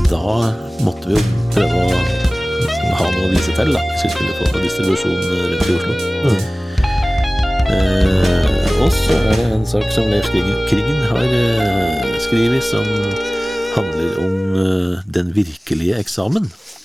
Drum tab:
HH |x-x-x-x-x-x-x-x-x-x-x-x-|x-x-x-x-x-x-------------|------------------------|
SD |------o-----------o---o-|------o------------o-o-o|o-----------------------|
FT |------------------------|------------------------|o-----------------------|
BD |o-----------o-----------|o-----------ooooooo-o-o-|------------------------|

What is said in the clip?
da måtte vi jo prøve å ha noe å vise til, da, hvis vi skulle få noe distribusjon rundt i Oslo. Mm. Eh, og så er det en sak som Leif Kringen, har eh, skrevet, som handler om eh, den virkelige eksamen.